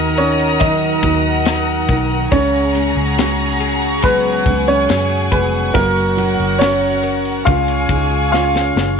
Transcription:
0.00 0.99 D#2 medium
0.00 0.61 D#3 medium
0.00 2.32 D#3 medium
0.00 0.61 F#3 medium
0.00 0.14 A#3 medium
0.00 1.46 D#4 medium
0.00 1.03 F#4 medium
0.00 0.19 A#4 medium
0.00 2.27 A#4 medium
0.00 2.29 A#4 medium
0.00 2.27 D#5 medium
0.00 7.43 F#5 medium
0.00 2.27 A#5 medium
0.00 2.29 D#6 medium
0.17 0.58 C#4 medium
0.17 1.88 A#4 medium
0.17 0.62 C#5 medium
0.17 ride medium
0.39 ride soft
0.60 1.01 D#3 medium
0.60 3.63 F#3 medium
0.60 1.86 D#4 medium
0.60 1.85 D#5 medium
0.60 kick loud
0.60 ride medium
1.03 1.85 D#2 loud
1.03 1.88 D#3 medium
1.03 3.17 F#4 medium
1.03 kick medium
1.03 ride medium
1.45 2.41 D#4 medium
1.45 snare loud
1.45 ride medium
1.88 2.29 B1 medium
1.88 2.31 D#3 medium
1.88 2.40 A#4 medium
1.88 kick medium
1.88 ride medium
2.31 2.92 C#2 loud
2.31 5.75 C#3 medium
2.31 3.17 C#3 medium
2.31 4.00 C#4 medium
2.31 4.42 G#4 medium
2.31 5.72 G#4 medium
2.31 4.08 C#5 medium
2.31 5.71 C#5 medium
2.31 4.42 A#5 medium
2.31 7.43 C#6 medium
2.31 kick loud
2.31 ride medium
2.75 4.03 G#3 medium
2.75 4.88 C#4 medium
2.75 ride medium
2.96 4.42 C#2 loud
3.18 4.46 C#3 medium
3.18 4.46 F#4 medium
3.18 snare loud
3.18 ride medium
3.60 5.30 G#4 medium
3.60 ride medium
3.82 ride soft
4.02 5.74 F#3 medium
4.02 5.31 G#3 medium
4.02 4.65 B3 medium
4.02 4.70 B4 medium
4.02 kick loud
4.02 ride medium
4.45 4.86 C#2 loud
4.45 5.71 C#3 medium
4.45 5.83 F#4 medium
4.45 5.72 G#4 medium
4.45 5.71 G#5 medium
4.45 kick medium
4.45 ride medium
4.68 5.28 C#4 medium
4.68 5.34 C#5 loud
4.88 5.29 F#2 loud
4.88 6.18 C#4 medium
4.88 snare loud
4.88 ride medium
5.32 5.72 F1 medium
5.32 5.74 G#3 medium
5.32 5.72 B3 medium
5.32 5.83 G#4 medium
5.32 5.76 B4 medium
5.32 kick medium
5.32 ride medium
5.74 6.35 F#1 loud
5.74 6.16 F#3 medium
5.74 7.55 F#3 medium
5.74 6.57 A#3 medium
5.74 7.43 F#4 medium
5.74 6.63 A#4 medium
5.74 7.45 A#4 medium
5.74 9.00 C#5 medium
5.74 7.43 F#5 medium
5.74 kick loud
5.74 ride medium
6.17 6.58 F#3 medium
6.17 7.55 C#4 medium
6.17 ride medium
6.40 7.43 F#1 medium
6.59 7.43 F#3 medium
6.59 7.42 C#4 medium
6.59 7.55 F#4 medium
6.59 7.48 C#5 loud
6.59 snare loud
6.59 ride medium
7.03 7.55 A#4 medium
7.03 ride medium
7.25 ride soft
7.45 7.87 C#2 loud
7.45 9.00 C#3 medium
7.45 8.28 F4 medium
7.45 9.00 G#4 medium
7.45 8.31 F5 loud
7.45 9.00 F5 medium
7.45 9.00 G#5 medium
7.45 9.00 C#6 medium
7.45 kick loud
7.45 ride medium
7.68 ride soft
7.89 8.71 C#2 loud
7.89 9.00 G#3 medium
7.89 8.11 D#4 medium
7.89 kick medium
7.89 ride medium
8.11 9.00 F4 medium
8.32 9.00 C#4 soft
8.32 9.00 C#4 medium
8.32 8.93 F4 medium
8.32 8.92 F5 medium
8.32 snare medium
8.56 snare medium
8.76 9.00 F#1 medium
8.76 9.00 G#4 medium
8.76 snare medium

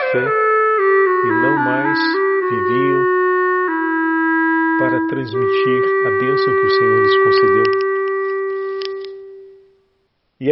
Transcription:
0.02 0.16 C5 soft
0.14 0.28 B4 medium
0.26 0.80 A4 medium
0.79 1.08 G4 medium
1.06 1.32 F#4 medium
1.30 1.59 E4 medium
1.57 1.86 D4 medium
1.85 2.16 E4 medium
2.14 2.41 G4 medium
2.41 3.70 F#4 medium
3.68 5.17 E4 medium
5.34 9.32 G4 medium

